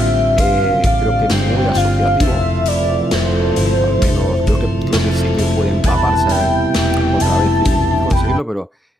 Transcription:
Already playing: fingered electric bass A1, tonewheel organ D3 G3 C4 F4, twelve-string acoustic guitar G3 F4 C5 D5, soft synth lead E5
0.38 fingered electric bass G1, twelve-string acoustic guitar C5, soft synth lead F5, kick, closed hi-hat
0.84 fingered electric bass A1, twelve-string acoustic guitar D5, soft synth lead F5, kick, closed hi-hat
1.30 fingered electric bass G1, twelve-string acoustic guitar C5, soft synth lead G5, snare, closed hi-hat
1.75 fingered electric bass G1, twelve-string acoustic guitar F4, soft synth lead F5, closed hi-hat
2.20 fingered electric bass F1, tonewheel organ C3 F3 A3 E4, twelve-string acoustic guitar F3 C5, soft synth lead E5, kick, closed hi-hat
2.66 twelve-string acoustic guitar E4, soft synth lead D5, closed hi-hat
3.11 fingered electric bass F1, twelve-string acoustic guitar A4, soft synth lead C5, snare, closed hi-hat
3.56 fingered electric bass G1, twelve-string acoustic guitar E4, closed hi-hat
4.02 fingered electric bass F1, twelve-string acoustic guitar A4, kick, closed hi-hat
4.47 fingered electric bass G1, twelve-string acoustic guitar C5, kick, closed hi-hat
4.93 fingered electric bass F1, twelve-string acoustic guitar A4, snare, closed hi-hat
5.38 fingered electric bass F1, twelve-string acoustic guitar E4, closed hi-hat
5.84 fingered electric bass E1, twelve-string acoustic guitar E3 B4, tonewheel organ G3 B3 E4, soft synth lead A5, kick, closed hi-hat
6.29 twelve-string acoustic guitar E4, soft synth lead G5, closed hi-hat
6.74 fingered electric bass E1, twelve-string acoustic guitar G4, snare, closed hi-hat
7.20 fingered electric bass F1, twelve-string acoustic guitar E4, soft synth lead A5, closed hi-hat
7.65 fingered electric bass E1, twelve-string acoustic guitar G4, kick, closed hi-hat
8.10 fingered electric bass F1, twelve-string acoustic guitar B4, soft synth lead G5, kick, closed hi-hat

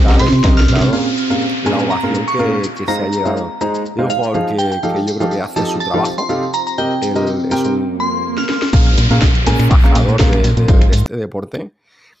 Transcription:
Already playing: fm bass C2, ambient pad C4 G4 C5
0.01 snare, tambourine
0.08 upright piano C3 C4 G4 A#4 D#5, snare, closed hi-hat, tambourine
0.11 snare
0.13 snare, tambourine
0.19 fm bass C3, synth bell C6, open hi-hat, tambourine
0.28 snare
0.32 fm bass C3, closed hi-hat, tambourine
0.43 fm bass C2, upright piano C3 C4 G4 A#4 D#5, kick, snare, closed hi-hat, tambourine
0.57 synth bell F6, snare, closed hi-hat, tambourine
0.60 snare
0.68 fm bass C3, snare, open hi-hat, tambourine
0.76 snare
0.81 fm bass C3, snare, closed hi-hat, tambourine
0.93 upright piano A#2 C#4 G#4 A#4 F5, ambient pad A#4, crash, downlifter, shaker
1.16 ambient pad F5, shaker
1.30 upright piano A#2 C#4 G#4 A#4 F5, shaker
1.42 shaker
1.60 ambient pad C6
1.66 upright piano A#2 C#4 G#4 A#4 G#5, shaker
1.79 shaker
1.90 synth bell A#5, shaker
2.03 upright piano A#2 C#4 G#4 A#4 F5
2.15 shaker
2.28 synth bell C#6, shaker
2.39 upright piano A#2 C#4 G#4 A#4 F5, shaker
2.64 shaker
2.77 shaker
2.88 upright piano G#3 D#4 G#4 C5 F5, ambient pad G#4, synth bell A#5, shaker
3.02 ambient pad D#5
3.10 ambient pad A#5, shaker
3.25 upright piano G#3 D#4 G#4 C5 F5, shaker
3.37 shaker
3.61 upright piano G#3 D#4 G#4 C5 A#5, shaker
3.74 shaker
3.86 shaker
3.99 upright piano G#3 D#4 G#4 C5 F5
4.10 synth bell F5, shaker
4.23 shaker
4.34 upright piano F3 D#4 G#4 C5 F5, shaker
4.58 ambient pad F4, synth bell G5, shaker
4.72 ambient pad C5, synth bell G5, shaker
4.83 upright piano F3 D#4 G4 A4 F5, tambourine, shaker
4.96 tambourine
5.07 tambourine, shaker
5.16 ambient pad G5
5.20 upright piano F3 D#4 G4 A4 F5, tambourine, shaker
5.31 tambourine, shaker
5.45 tambourine
5.56 upright piano F3 D#4 G4 A4 A5, tambourine, shaker
5.69 tambourine, shaker
5.80 synth bell A5, tambourine, shaker
5.94 upright piano F3 D#4 G4 A4 F5, tambourine
6.05 tambourine, shaker
6.18 synth bell C6, tambourine, shaker
6.29 upright piano C3 D#4 G4 A4 F5, tambourine, shaker
6.43 tambourine
6.54 synth bell A#5, tambourine, shaker
6.67 synth bell A#5, tambourine, shaker
6.78 upright piano C3 C4 G4 A#4 D#5, synth bell G5, tambourine, shaker
6.91 tambourine
7.03 tambourine, shaker
7.16 upright piano C3 C4 G4 A#4 D#5, tambourine, shaker
7.27 tambourine, shaker
7.40 tambourine
7.51 upright piano C3 C4 G4 A#4 G5, tambourine, shaker
7.64 tambourine, shaker
7.76 swell
8.00 synth bell C6
8.38 synth bell F6, snare
8.49 snare
8.62 snare
8.73 fm bass A#1, upright piano A#2 C#4 G#4 A#4 F5, ambient pad A#4, kick, closed hi-hat, crash, tambourine, downlifter, shaker
8.83 ambient pad F5, closed hi-hat, shaker
8.97 fm bass A#2, open hi-hat, tambourine, shaker
9.11 fm bass A#2, upright piano A#2 C#4 G#4 A#4 F5, ambient pad C6, snare, closed hi-hat, shaker
9.22 fm bass A#1, kick, snare, closed hi-hat, tambourine, shaker
9.35 closed hi-hat, shaker
9.46 fm bass A#2, upright piano A#2 C#4 G#4 A#4 G#5, open hi-hat, tambourine, shaker
9.59 fm bass A#2, finger snap, shaker
9.71 fm bass A#1, kick, closed hi-hat, tambourine, shaker
9.84 upright piano A#2 C#4 G#4 A#4 F5, snare, shaker
9.95 fm bass A#2, open hi-hat, tambourine, shaker
10.08 fm bass A#2, shaker
10.19 fm bass A#1, upright piano A#2 C#4 G#4 A#4 F5, kick, snare, closed hi-hat, tambourine, shaker
10.33 finger snap, shaker
10.44 fm bass A#2, open hi-hat, tambourine, shaker
10.57 fm bass A#2, closed hi-hat, shaker
10.68 fm bass G#1, upright piano G#3 D#4 G#4 C5 F5, ambient pad G#4, kick, closed hi-hat, tambourine, shaker
10.81 finger snap, closed hi-hat, shaker
10.93 fm bass G#2, open hi-hat, tambourine, shaker

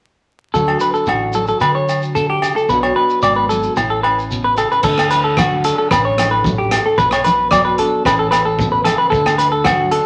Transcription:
0.54 fingered electric bass D2, nylon-string guitar D3 F#3 A3 D4 F#4, clean electric guitar A4, shekere
0.68 low agogo
0.80 nylon-string guitar A3, clean electric guitar B4, shekere
0.94 clean electric guitar A4, shekere
1.06 fingered electric bass A1, nylon-string guitar D4, clean electric guitar F#4, low agogo, shekere
1.33 nylon-string guitar F#3, clean electric guitar A4, shekere
1.47 clean electric guitar A4, shekere
1.61 fingered electric bass D3, clean electric guitar B4, low agogo, shekere
1.75 clean electric guitar C#5
1.89 nylon-string guitar F#4, low agogo, shekere
2.02 shekere
2.15 nylon-string guitar D3, clean electric guitar A4, shekere
2.30 clean electric guitar G4
2.42 nylon-string guitar C#3, low agogo, shekere
2.56 clean electric guitar A4, shekere
2.68 fingered electric bass B1, nylon-string guitar B2 F#3 B3 D4, clean electric guitar B4, shekere
2.72 nylon-string guitar F#4
2.83 clean electric guitar C#5, low agogo
2.96 nylon-string guitar B3, clean electric guitar B4
3.10 shekere
3.22 fingered electric bass G#1, nylon-string guitar D4, clean electric guitar D5, low agogo, shekere
3.36 clean electric guitar B4
3.49 nylon-string guitar F#3, clean electric guitar A4, shekere
3.63 shekere
3.76 fingered electric bass A1, nylon-string guitar A2 E4, muted clean electric guitar stroke, low agogo, shekere
3.90 clean electric guitar A4
4.03 nylon-string guitar C#4, clean electric guitar B4, low agogo
4.19 shekere
4.30 nylon-string guitar B2, shekere
4.44 clean electric guitar B4
4.57 nylon-string guitar C#3, clean electric guitar A4, low agogo, shekere
4.72 clean electric guitar B4, shekere
4.83 fingered electric bass D2, nylon-string guitar D3, clean electric guitar A4, kick, crash, muted conga, shekere
4.98 cross-stick, low agogo
5.11 clean electric guitar B4, closed hi-hat, muted conga, shekere
5.24 clean electric guitar A4
5.37 nylon-string guitar F#3, clean electric guitar F#4, kick, cross-stick, high conga, low agogo, shekere
5.64 nylon-string guitar D4, clean electric guitar A4, closed hi-hat, shekere
5.78 clean electric guitar A4
5.90 fingered electric bass A1, nylon-string guitar A2, clean electric guitar B4, kick, cross-stick, muted conga, low agogo, shekere
6.05 clean electric guitar C#5
6.17 nylon-string guitar A3, cross-stick, closed hi-hat, high conga, low agogo, shekere
6.31 clean electric guitar B4
6.44 nylon-string guitar F#3, kick, high conga, shekere
6.58 clean electric guitar G4
6.71 nylon-string guitar A4, cross-stick, closed hi-hat, muted conga, low agogo, shekere
6.86 clean electric guitar A4
6.98 fingered electric bass B1, nylon-string guitar B2, clean electric guitar B4, kick, muted conga, shekere
7.11 clean electric guitar C#5, cross-stick, low agogo
7.24 clean electric guitar B4, closed hi-hat, muted conga, high conga, shekere
7.51 nylon-string guitar F#3, clean electric guitar D5, kick, cross-stick, low agogo, shekere
7.65 clean electric guitar B4
7.78 nylon-string guitar D4, clean electric guitar A4, closed hi-hat
8.05 fingered electric bass A1, nylon-string guitar A2 E3 C#4 E4 A4, clean electric guitar B4, kick, cross-stick, low agogo, shekere
8.19 clean electric guitar A4
8.31 clean electric guitar B4, cross-stick, closed hi-hat, low agogo, shekere
8.45 clean electric guitar A4
8.57 nylon-string guitar B2, kick, high conga, low conga, shekere
8.72 clean electric guitar B4
8.85 nylon-string guitar C#3, clean electric guitar A4, cross-stick, closed hi-hat, muted conga, high conga, low agogo, shekere
8.98 clean electric guitar B4
9.10 fingered electric bass D2, nylon-string guitar D3, clean electric guitar A4, kick, shekere
9.26 cross-stick, low agogo
9.38 clean electric guitar B4, closed hi-hat, muted conga, shekere
9.52 clean electric guitar A4
9.64 nylon-string guitar F#3, clean electric guitar F#4, kick, cross-stick, high conga, low agogo, shekere
9.91 nylon-string guitar D4, clean electric guitar A4, closed hi-hat

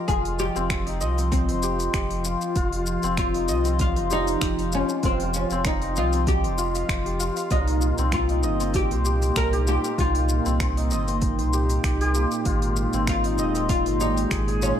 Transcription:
Already playing: analog synth pad F3 F4, santur C4 D#4 G4 C5 D#5
0.08 sub bass F1, santur F4, oud G#4, kick, open hi-hat, shaker
0.25 open hi-hat
0.39 oud G4, shaker
0.56 sub bass F1, santur C4, shaker
0.70 santur C4, finger snap, kick, open hi-hat, shaker
0.87 santur D#4, open hi-hat
1.01 sub bass C2, santur D#5, shaker
1.18 santur C4, open hi-hat, shaker
1.32 oud C4, kick, open hi-hat, shaker
1.49 sub bass F1, santur C5, open hi-hat
1.63 santur G4, shaker
1.80 open hi-hat, shaker
1.94 sub bass F1, santur G4, finger snap, kick, open hi-hat, shaker
2.11 open hi-hat
2.25 santur F4, shaker
2.41 shaker
2.56 sub bass F1, santur F4, kick, open hi-hat, shaker
2.72 open hi-hat
2.86 shaker
3.03 sub bass F1, santur C4, shaker
3.17 santur C4, oud F4, finger snap, kick, open hi-hat, shaker
3.34 santur D#4, open hi-hat
3.48 sub bass C2, santur D#5, shaker
3.65 santur C4, open hi-hat, shaker
3.79 oud F4, kick, open hi-hat, shaker
3.96 sub bass F1, santur C5, open hi-hat
4.11 oud D#4, santur G4, shaker
4.27 open hi-hat, shaker
4.41 sub bass F1, santur G4, finger snap, kick, open hi-hat, shaker
4.59 open hi-hat
4.72 oud C#4, santur F4, shaker
4.89 shaker
5.03 sub bass F1, oud C4, santur F4, kick, open hi-hat, shaker
5.20 open hi-hat
5.34 oud C#4, shaker
5.50 sub bass F1, santur C4, shaker
5.65 santur C4, oud D#4, finger snap, kick, open hi-hat, shaker
5.82 santur D#4, open hi-hat
5.96 sub bass C2, oud F4, santur D#5, shaker
6.13 santur C4, open hi-hat, shaker
6.27 oud G4, kick, open hi-hat, shaker
6.44 sub bass F1, santur C5, open hi-hat
6.58 santur F4, shaker
6.75 santur F5, open hi-hat, shaker
6.89 sub bass F1, santur C5, finger snap, kick, open hi-hat, shaker
7.06 santur G4, open hi-hat
7.20 santur F4, shaker
7.36 santur F5, open hi-hat, shaker
7.51 sub bass C2, analog synth pad A#2 A#3 D#4, oud D#4, santur F4, kick, open hi-hat, shaker
7.68 open hi-hat
7.81 shaker
7.98 sub bass C2, santur C4, shaker
8.12 santur C4, oud F4, finger snap, kick, open hi-hat, shaker
8.29 santur D#4, open hi-hat
8.43 sub bass G1, santur D#5, shaker
8.60 santur C4, open hi-hat, shaker
8.74 oud G4, kick, open hi-hat, shaker
8.91 sub bass C2, santur C5, open hi-hat
9.05 santur G4, shaker
9.22 open hi-hat, shaker
9.36 sub bass C2, oud A#4, finger snap, kick, open hi-hat, shaker
9.53 santur G4, open hi-hat
9.67 santur F4, oud G4, shaker
9.84 shaker
9.98 sub bass C2, santur F4, oud F4, kick, open hi-hat, shaker
10.15 open hi-hat
10.29 shaker
10.46 sub bass C2, santur C4, shaker
10.60 santur C4, finger snap, kick, open hi-hat, shaker
10.77 santur D#4, open hi-hat
10.91 sub bass G1, santur D#5, shaker
11.08 santur C4, open hi-hat, shaker
11.22 kick, open hi-hat, shaker
11.39 sub bass C2, santur C5, open hi-hat
11.53 santur G4, shaker
11.70 open hi-hat, shaker
11.84 sub bass C2, santur G4, finger snap, kick, open hi-hat, shaker
12.01 santur G4, open hi-hat
12.15 santur F4, shaker
12.32 shaker
12.45 sub bass G#1, analog synth pad G#3, santur F4, kick, open hi-hat, shaker
12.62 open hi-hat
12.76 shaker
12.93 sub bass G#1, santur C4, shaker
13.07 santur C4, oud F4, finger snap, kick, open hi-hat, shaker
13.24 santur D#4, open hi-hat
13.38 sub bass D#1, santur D#5, shaker
13.55 santur C4, open hi-hat, shaker
13.69 oud F4, kick, open hi-hat, shaker
13.86 sub bass G#1, santur C5, open hi-hat
14.00 oud D#4, santur G4, shaker
14.17 open hi-hat, shaker
14.31 sub bass G#1, santur G#4, finger snap, kick, open hi-hat, shaker
14.48 santur G#4, open hi-hat
14.62 oud C#4, santur F4, shaker

